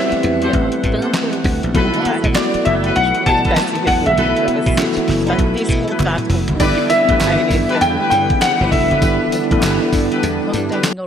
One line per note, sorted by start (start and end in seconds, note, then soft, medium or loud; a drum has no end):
0.00 1.71 E3 medium
0.00 1.71 G3 medium
0.00 6.56 A3 medium
0.00 1.74 B3 medium
0.00 1.71 C4 medium
0.00 1.76 C4 medium
0.00 1.75 E4 medium
0.00 1.76 G4 medium
0.00 1.76 B4 medium
0.00 1.41 E5 medium
0.00 4.13 F#5 medium
0.12 muted slap bass stroke soft
0.12 closed hi-hat medium
0.23 0.48 E2 medium
0.23 closed hi-hat medium
0.42 0.51 G4 medium
0.42 0.52 A4 medium
0.42 0.52 C5 medium
0.42 closed hi-hat medium
0.53 0.68 A1 medium
0.53 kick loud
0.53 closed hi-hat medium
0.72 closed hi-hat medium
0.84 0.99 A2 loud
0.84 kick medium
0.84 closed hi-hat medium
1.02 1.12 G4 medium
1.02 1.12 A4 medium
1.02 1.12 C5 medium
1.02 closed hi-hat soft
1.14 snare loud
1.14 clap medium
1.14 closed hi-hat medium
1.33 closed hi-hat medium
1.44 1.60 D2 medium
1.44 kick medium
1.44 open hi-hat medium
1.63 1.73 A#1 medium
1.63 closed hi-hat soft
1.74 1.90 B1 loud
1.74 6.55 E3 medium
1.74 6.56 F#3 medium
1.74 2.29 B3 medium
1.74 6.56 B3 medium
1.74 2.03 E4 medium
1.74 2.29 E4 medium
1.74 2.29 F#4 medium
1.74 2.03 A4 medium
1.74 2.30 A4 medium
1.74 2.03 B4 loud
1.74 kick loud
1.74 closed hi-hat medium
1.94 closed hi-hat medium
2.05 muted slap bass stroke soft
2.05 closed hi-hat medium
2.24 2.33 B2 loud
2.24 kick loud
2.24 closed hi-hat medium
2.35 3.44 B3 medium
2.35 3.44 E4 medium
2.35 3.44 F#4 medium
2.35 3.44 A4 medium
2.35 2.67 D5 medium
2.35 snare loud
2.35 clap loud
2.35 clap medium
2.35 closed hi-hat medium
2.54 muted slap bass stroke soft
2.54 closed hi-hat medium
2.65 2.90 F#1 medium
2.65 2.72 E5 medium
2.65 closed hi-hat medium
2.84 2.94 E4 medium
2.84 2.94 A4 medium
2.84 2.94 B4 medium
2.84 closed hi-hat medium
2.96 3.11 B1 loud
2.96 3.24 F#5 loud
2.96 closed hi-hat medium
3.15 closed hi-hat medium
3.26 3.41 B2 loud
3.26 3.89 A5 loud
3.26 kick medium
3.26 closed hi-hat medium
3.45 3.54 E4 medium
3.45 3.54 A4 medium
3.45 3.55 B4 medium
3.45 kick medium
3.45 closed hi-hat soft
3.56 snare loud
3.56 clap medium
3.56 closed hi-hat medium
3.75 closed hi-hat medium
3.87 4.02 E2 medium
3.87 3.92 F#5 loud
3.87 kick medium
3.87 open hi-hat medium
4.06 4.15 A#1 loud
4.06 6.26 E5 medium
4.06 closed hi-hat medium
4.17 4.32 B1 loud
4.17 4.72 B3 medium
4.17 4.46 E4 medium
4.17 4.72 E4 medium
4.17 6.57 E4 medium
4.17 4.72 F#4 medium
4.17 4.46 A4 medium
4.17 4.72 A4 medium
4.17 4.46 B4 loud
4.17 closed hi-hat medium
4.37 closed hi-hat medium
4.48 muted slap bass stroke medium
4.48 closed hi-hat medium
4.66 4.76 B2 medium
4.66 kick loud
4.66 closed hi-hat medium
4.77 5.86 B3 loud
4.77 5.86 E4 medium
4.77 5.87 F#4 medium
4.77 5.87 A4 loud
4.77 snare loud
4.77 clap loud
4.77 clap medium
4.77 closed hi-hat medium
4.97 muted slap bass stroke soft
4.97 closed hi-hat medium
5.08 5.32 F#1 medium
5.08 snare medium
5.08 open hi-hat medium
5.27 5.36 E4 medium
5.27 5.36 A4 medium
5.27 5.37 B4 medium
5.27 closed hi-hat medium
5.38 5.53 B1 loud
5.38 kick loud
5.38 closed hi-hat medium
5.58 closed hi-hat medium
5.69 5.84 B2 loud
5.69 kick medium
5.69 closed hi-hat medium
5.88 5.97 E4 medium
5.88 5.97 A4 medium
5.88 5.97 B4 medium
5.88 closed hi-hat soft
5.99 6.14 F#1 loud
5.99 clap medium
5.99 closed hi-hat medium
5.99 high tom medium
6.18 closed hi-hat medium
6.18 mid tom medium
6.30 6.44 F1 medium
6.30 mid tom medium
6.30 open hi-hat medium
6.48 6.58 F#1 medium
6.48 closed hi-hat medium
6.48 floor tom medium
6.59 6.75 G1 loud
6.59 10.93 D3 medium
6.59 10.93 E3 medium
6.59 10.93 G3 medium
6.59 10.93 B3 medium
6.59 7.01 B3 medium
6.59 7.01 D4 medium
6.59 8.99 E4 medium
6.59 6.75 E4 medium
6.59 7.02 E4 medium
6.59 6.75 G4 medium
6.59 7.02 A4 medium
6.59 6.75 B4 loud
6.59 6.91 D5 medium
6.59 kick loud
6.59 closed hi-hat medium
6.59 crash loud
6.59 tambourine medium
6.90 7.78 E5 loud
6.90 closed hi-hat medium
6.90 tambourine medium
7.09 7.18 A1 medium
7.09 8.10 B3 medium
7.09 8.11 D4 medium
7.09 7.18 E4 medium
7.09 8.11 E4 medium
7.09 7.18 G4 medium
7.09 8.11 A4 medium
7.09 7.18 B4 medium
7.09 kick loud
7.09 closed hi-hat medium
7.20 7.36 G1 medium
7.20 7.35 E4 medium
7.20 7.36 G4 medium
7.20 7.36 B4 medium
7.20 snare loud
7.20 clap loud
7.20 clap medium
7.20 closed hi-hat medium
7.20 tambourine medium
7.50 7.66 G2 medium
7.50 kick loud
7.50 open hi-hat medium
7.50 tambourine medium
7.69 7.78 E4 medium
7.69 7.79 G4 medium
7.69 7.79 B4 medium
7.69 closed hi-hat medium
7.75 7.80 A5 medium
7.81 7.96 E2 loud
7.81 8.09 G5 loud
7.81 closed hi-hat medium
7.81 tambourine medium
7.99 8.09 E4 medium
7.99 8.09 G4 medium
7.99 8.09 B4 medium
8.10 8.26 G2 loud
8.10 8.42 G5 loud
8.10 closed hi-hat medium
8.10 tambourine medium
8.30 kick medium
8.30 closed hi-hat soft
8.41 8.73 F#5 loud
8.41 snare loud
8.41 clap medium
8.41 closed hi-hat medium
8.41 tambourine medium
8.60 8.70 G1 medium
8.60 8.69 E4 medium
8.60 8.70 G4 medium
8.60 8.70 B4 medium
8.71 8.87 F1 loud
8.71 8.99 B3 medium
8.71 8.99 D4 medium
8.71 8.99 E4 medium
8.71 9.00 A4 medium
8.71 10.49 E5 loud
8.71 kick loud
8.71 open hi-hat medium
8.90 9.00 F#1 medium
8.90 9.00 E4 medium
8.90 9.00 G4 medium
8.90 9.00 B4 medium
8.90 closed hi-hat medium
9.01 9.17 G1 loud
9.01 9.44 B3 medium
9.01 10.93 D4 medium
9.01 9.44 D4 medium
9.01 9.17 E4 medium
9.01 9.44 E4 medium
9.01 9.17 G4 medium
9.01 9.44 A4 medium
9.01 9.17 B4 loud
9.01 kick loud
9.01 closed hi-hat medium
9.01 tambourine medium
9.32 closed hi-hat medium
9.32 tambourine medium
9.50 9.61 A1 medium
9.50 10.53 B3 medium
9.50 10.53 D4 medium
9.50 9.60 E4 medium
9.50 10.53 E4 medium
9.50 9.60 G4 medium
9.50 10.53 A4 loud
9.50 9.61 B4 medium
9.50 kick loud
9.50 closed hi-hat medium
9.62 9.78 G1 loud
9.62 9.78 E4 medium
9.62 9.78 G4 medium
9.62 9.78 B4 medium
9.62 snare loud
9.62 clap loud
9.62 clap medium
9.62 closed hi-hat medium
9.62 tambourine loud
9.93 10.08 G2 loud
9.93 kick loud
9.93 open hi-hat medium
9.93 tambourine medium
10.11 10.21 E4 medium
10.11 10.21 G4 medium
10.11 10.21 B4 medium
10.11 closed hi-hat medium
10.23 10.38 E2 loud
10.23 closed hi-hat medium
10.23 tambourine medium
10.53 10.69 G2 loud
10.53 closed hi-hat medium
10.53 tambourine medium
10.72 10.81 E4 medium
10.72 10.82 G4 medium
10.72 10.82 B4 medium
10.72 closed hi-hat soft
10.83 snare loud
10.83 clap medium
10.83 closed hi-hat medium
10.83 tambourine medium